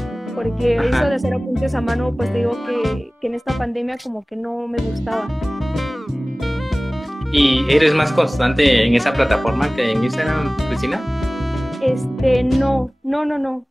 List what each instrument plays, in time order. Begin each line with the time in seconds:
Already playing: clean electric guitar A3 D4 F#4 B4
0.00 tenor saxophone B3
0.11 tine electric piano F#3 A3 B3 E4
0.26 clean electric guitar A3 D4 F#4 B4, closed hi-hat
0.33 tenor saxophone C4
0.41 fretless electric bass A1, tenor saxophone B3
0.49 tenor saxophone A3
0.59 tenor saxophone B3, clean electric guitar D4 F#4 B4, closed hi-hat
0.92 fretless electric bass D2, tine electric piano F#3 A3 C4 E4, clean electric guitar A3 E4 F#4 C5, kick, closed hi-hat
1.07 tine electric piano F#3 A3 C4 D4
1.23 fretless electric bass F#2, clean electric guitar E4 F#4 C5, closed hi-hat
1.41 muted fretless electric bass stroke
1.55 fretless electric bass D2, clean electric guitar A3 E4 F#4 C5, closed hi-hat
1.71 tine electric piano A3 C4 D4 F#4
1.88 fretless electric bass D2, clean electric guitar A3 E4 F#4 C5, snare, closed hi-hat
2.20 fretless electric bass G2, tenor saxophone G3, clean electric guitar A3 E4 F#4 C5, closed hi-hat
2.52 tenor saxophone D4, clean electric guitar E4 F#4 C5, closed hi-hat
2.83 fretless electric bass C2, tine electric piano G3 B3 C4, clean electric guitar C4 E4 G4, tenor saxophone C4, kick, snare
3.48 fretless electric bass C2, tine electric piano G3 B3 C4, tenor saxophone C4, clean electric guitar C4 E4 G4, kick, snare
4.77 fretless electric bass C2, clean electric guitar G3 D4 E4 B4, tine electric piano G3 B3 D4 E4, kick, crash
5.11 tenor saxophone G4, muted fretless electric bass stroke, closed hi-hat
5.28 fretless electric bass C2, tenor saxophone D#4
5.41 clean electric guitar G3 D4 E4 B4, tine electric piano G3 B3 D4 E4, tenor saxophone G4, kick, closed hi-hat
5.60 fretless electric bass C2, tenor saxophone D#4
5.74 clean electric guitar G3 D4 E4 B4, tenor saxophone C4, snare, closed hi-hat
6.07 fretless electric bass C3, tine electric piano G3 B3 D4 E4, closed hi-hat
6.40 fretless electric bass B1, clean electric guitar D4 E4 B4, tenor saxophone A#4, closed hi-hat
6.59 tenor saxophone C5
6.70 fretless electric bass C2, tine electric piano G3 B3 D4 E4, clean electric guitar G3 D4 E4 B4, tenor saxophone A#4, kick, closed hi-hat
6.92 tenor saxophone D#4
7.05 tenor saxophone G4, muted fretless electric bass stroke, closed hi-hat
7.21 fretless electric bass C2
7.25 tenor saxophone A#4
7.34 tine electric piano G3 B3 D4 F#4, clean electric guitar G3 D4 E4 B4, muted fretless electric bass stroke, kick, closed hi-hat
7.40 tenor saxophone G4
7.53 fretless electric bass C2, tenor saxophone C4
7.69 clean electric guitar G3 D4 E4 B4, tenor saxophone D#4, snare, closed hi-hat
7.87 tenor saxophone G4
7.98 fretless electric bass C3, tine electric piano G3 B3 D4 F#5, tenor saxophone G4
8.02 closed hi-hat
8.32 fretless electric bass B1, clean electric guitar D4 E4 B4, closed hi-hat
8.64 fretless electric bass C2, tine electric piano G3 B3 D4 G4, clean electric guitar G3 D4 E4 B4, kick, closed hi-hat
8.98 tenor saxophone G4, muted fretless electric bass stroke, closed hi-hat
9.14 fretless electric bass C2, tenor saxophone D#4
9.28 tine electric piano G3 B3 D4 G4, clean electric guitar G3 D4 E4 B4, tenor saxophone G4, kick, closed hi-hat
9.46 fretless electric bass C2, tenor saxophone G4
9.61 clean electric guitar G3 D4 E4 B4, tenor saxophone D#4, snare, closed hi-hat
9.79 tenor saxophone G4
9.91 fretless electric bass C3, tine electric piano G3 B3 D4 G4, tenor saxophone G4, closed hi-hat
10.13 tenor saxophone D#4
10.26 fretless electric bass B1, clean electric guitar D4 E4 B4, tenor saxophone G4, closed hi-hat
10.45 tenor saxophone G4
10.56 fretless electric bass C2, tine electric piano G3 B3 D4 G4, clean electric guitar G3 D4 E4 B4, kick, closed hi-hat
10.60 tenor saxophone D#4
10.77 tenor saxophone G4
10.90 tenor saxophone E4, muted fretless electric bass stroke, closed hi-hat
11.07 fretless electric bass C2
11.20 tine electric piano G3 B3 D4 F#4, clean electric guitar G3 D4 E4 B4, kick, closed hi-hat
11.40 fretless electric bass C2
11.54 clean electric guitar G3 D4 E4 B4, snare
11.72 snare
11.86 fretless electric bass C3, tine electric piano G3 B3 D4 F#4, high tom
12.03 mid tom
12.18 fretless electric bass B1, clean electric guitar D4 E4 B4, mid tom
12.35 floor tom
12.51 fretless electric bass C2, clean electric guitar G3 D4 E4 B4, tine electric piano G3 B3 D4 E4, snare, floor tom, crash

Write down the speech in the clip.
porque eso de hacer apuntes a mano, pues te digo que, en esta pandemia como que no me gustaba. ¿Y eres más constante en esa plataforma que en Instagram, Cristina? Este, no, no, no, no,